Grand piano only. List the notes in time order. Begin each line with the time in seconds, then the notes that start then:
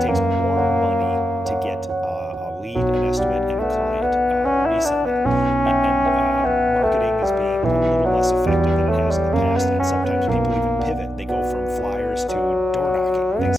Already playing: E2 C#5 G5
0.10 F#2
0.56 C#5 F#5
1.01 C#5 F#5
1.45 C#5 F#5
1.89 C#5 F#5
2.33 C#5 F#5
2.76 B1
3.19 D5 F#5
3.61 B4 D5 F#5
4.03 D5 F#5
4.44 B4 D5 F#5
4.85 D5 F#5
5.25 B1
5.66 E5 G5
6.05 B4 E5 G5
6.44 E5 G5
6.82 B4 E5 G5
7.22 E5 G5
7.63 B1
8.04 D5 F#5
8.46 E2
8.88 C#5
9.33 F#2
9.79 C#5 F#5
10.28 B1
10.79 D5 F#5
11.29 F#4 D5 F#5
11.78 D5 F#5
12.29 F#4 D5 F#5
12.84 D5 F#5
13.38 F#2